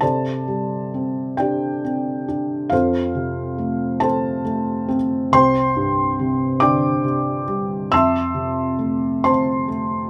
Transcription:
0.01 2.68 C3 medium
0.01 1.35 A4 medium
0.01 1.35 C5 medium
0.01 1.36 D5 medium
0.01 1.34 A5 medium
0.48 2.24 G3 soft
0.94 1.83 C4 soft
1.37 2.27 D4 soft
1.37 2.68 G4 medium
1.37 2.68 D5 medium
1.37 2.75 G5 medium
1.85 2.69 C4 soft
2.28 2.71 D4 soft
2.70 5.29 F2 medium
2.70 3.98 F4 medium
2.70 3.98 A4 medium
2.70 3.98 C5 medium
2.70 4.05 F5 medium
3.15 4.85 C3 soft
3.58 4.43 A3 medium
4.00 4.87 C4 medium
4.00 4.96 A4 medium
4.00 4.96 C5 medium
4.00 4.95 A5 medium
4.45 5.30 A3 medium
4.89 5.31 C4 medium
5.32 7.88 C2 medium
5.32 6.59 C5 medium
5.32 6.59 G5 medium
5.32 6.59 C6 loud
5.76 7.44 G2 soft
6.19 7.03 C3 soft
6.60 7.88 D3 medium
6.60 7.88 D5 medium
6.60 7.88 G5 medium
6.60 7.95 D6 medium
7.04 7.89 C3 soft
7.48 7.90 G3 soft
7.91 10.09 F2 medium
7.91 9.22 E5 medium
7.91 9.22 A5 medium
7.91 9.22 C6 medium
7.91 9.29 E6 medium
8.34 10.09 C3 soft
8.79 9.67 A3 soft
9.24 10.09 C4 medium
9.24 10.09 C5 medium
9.24 10.09 A5 medium
9.24 10.09 C6 medium
9.68 10.09 A3 soft

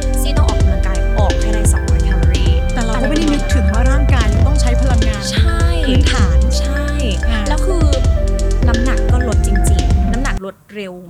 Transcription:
0.00 0.90 F1 loud
0.00 3.70 F3 medium
0.00 1.86 A3 medium
0.00 1.86 E4 medium
0.00 7.42 G4 medium
0.00 0.27 C5 loud
0.00 10.38 G5 medium
0.00 closed hi-hat medium
0.14 closed hi-hat medium
0.25 0.73 E5 loud
0.37 kick loud
0.37 closed hi-hat soft
0.49 snare loud
0.49 closed hi-hat medium
0.60 kick loud
0.60 closed hi-hat medium
0.72 1.20 D5 loud
0.83 closed hi-hat soft
0.95 1.72 F1 loud
0.95 closed hi-hat medium
1.18 1.66 C5 loud
1.18 kick medium
1.30 snare loud
1.30 claves medium
1.42 closed hi-hat medium
1.53 closed hi-hat medium
1.53 claves soft
1.65 1.87 A4 medium
1.65 kick loud
1.76 claves medium
1.88 2.53 G1 medium
1.88 7.42 B2 medium
1.88 5.57 A3 medium
1.88 2.59 B4 loud
1.88 kick medium
1.88 closed hi-hat medium
2.00 closed hi-hat soft
2.11 claves medium
2.23 kick loud
2.23 closed hi-hat soft
2.35 snare loud
2.35 closed hi-hat medium
2.46 kick loud
2.46 closed hi-hat medium
2.58 3.46 D1 loud
2.58 2.83 C5 medium
2.69 closed hi-hat soft
2.81 3.50 D5 loud
2.81 closed hi-hat medium
2.93 closed hi-hat medium
3.04 claves medium
3.16 snare loud
3.16 closed hi-hat soft
3.16 claves medium
3.22 snare loud
3.28 snare medium
3.28 closed hi-hat medium
3.33 snare medium
3.39 closed hi-hat medium
3.51 3.68 D2 medium
3.51 3.73 D5 loud
3.51 claves medium
3.68 claves medium
3.74 5.09 A1 loud
3.74 5.58 C3 medium
3.74 3.99 C5 loud
3.74 closed hi-hat medium
3.86 closed hi-hat soft
3.98 4.46 E5 loud
4.09 kick loud
4.09 closed hi-hat soft
4.13 closed hi-hat soft
4.17 snare loud
4.17 closed hi-hat soft
4.21 closed hi-hat medium
4.25 closed hi-hat soft
4.28 closed hi-hat soft
4.32 kick soft
4.32 closed hi-hat soft
4.35 kick medium
4.37 kick medium
4.39 kick medium
4.42 4.92 D5 loud
4.42 kick medium
4.56 closed hi-hat soft
4.67 closed hi-hat medium
4.79 closed hi-hat soft
4.83 closed hi-hat soft
4.86 closed hi-hat soft
4.90 5.39 C5 loud
4.90 kick medium
4.90 closed hi-hat soft
4.94 closed hi-hat soft
4.98 snare loud
4.98 closed hi-hat soft
4.98 claves medium
5.14 closed hi-hat medium
5.25 closed hi-hat medium
5.25 claves soft
5.37 6.25 E1 medium
5.37 5.60 A4 medium
5.37 kick loud
5.48 claves medium
5.60 7.44 E3 medium
5.60 7.45 D4 medium
5.60 6.32 B4 loud
5.60 kick medium
5.60 closed hi-hat medium
5.83 claves medium
5.95 kick loud
6.01 closed hi-hat soft
6.07 snare loud
6.07 closed hi-hat medium
6.14 closed hi-hat medium
6.18 kick loud
6.18 closed hi-hat medium
6.18 mid tom medium
6.22 closed hi-hat soft
6.30 7.18 B1 loud
6.30 6.53 C5 loud
6.42 closed hi-hat soft
6.53 7.19 D5 loud
6.53 closed hi-hat medium
6.65 closed hi-hat medium
6.76 claves medium
6.88 closed hi-hat soft
6.88 claves medium
7.00 closed hi-hat medium
7.11 closed hi-hat soft
7.14 closed hi-hat soft
7.17 closed hi-hat soft
7.20 7.41 E1 medium
7.20 7.48 D5 loud
7.20 closed hi-hat soft
7.20 claves medium
7.35 claves medium
7.46 8.35 F1 loud
7.46 10.38 F3 medium
7.46 10.38 A3 medium
7.46 9.30 E4 medium
7.46 9.30 G4 loud
7.46 7.71 C5 loud
7.46 closed hi-hat medium
7.58 closed hi-hat medium
7.70 8.18 E5 loud
7.81 kick loud
7.93 snare loud
7.93 closed hi-hat medium
8.04 kick loud
8.04 closed hi-hat medium
8.16 8.64 D5 loud
8.28 closed hi-hat soft
8.39 9.16 F1 loud
8.39 closed hi-hat medium
8.51 closed hi-hat medium
8.63 9.11 C5 loud
8.63 kick medium
8.74 snare loud
8.74 claves medium
8.76 claves medium
8.79 claves soft
8.81 claves soft
8.84 closed hi-hat medium
8.84 claves soft
8.97 closed hi-hat medium
8.97 claves soft
9.09 10.38 F5 loud
9.09 kick loud
9.21 claves medium
9.32 9.97 G1 loud
9.32 10.38 B3 medium
9.32 10.38 G4 medium
9.32 kick medium
9.32 closed hi-hat medium
9.44 closed hi-hat medium
9.56 claves medium
9.67 kick loud
9.67 closed hi-hat soft
9.79 snare loud
9.79 closed hi-hat medium
9.90 kick loud
9.90 closed hi-hat medium
9.90 mid tom soft
9.96 mid tom soft
10.02 10.38 D1 loud
10.02 mid tom medium
10.08 mid tom medium
10.14 closed hi-hat soft
10.25 closed hi-hat medium

